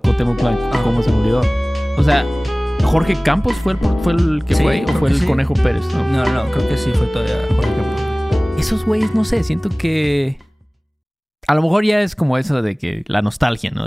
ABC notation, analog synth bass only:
X:1
M:4/4
L:1/16
Q:"Swing 16ths" 1/4=87
K:Edor
V:1 name="Analog synth bass" clef=bass
E,,,4 F,,,4 C,,3 B,,, B,,,4 | F,,,4 A,,,4 B,,,3 D,, D,,4 | E,,4 C,,4 B,,,3 D,, D,,4 | E,,4 F,,4 G,,4 D,,4 |]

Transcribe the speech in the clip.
Cuauhtémoc Blanco, Ajá. ¿cómo se me olvidó? O sea, Jorge Campos fue el, fue el que Sí, fue ahí o fue que el sí. Conejo Pérez, ¿no? No, no, creo que sí fue todavía Jorge Campos, güey. Esos güeyes, no sé, siento que a lo mejor ya es como eso de que la nostalgia, ¿no?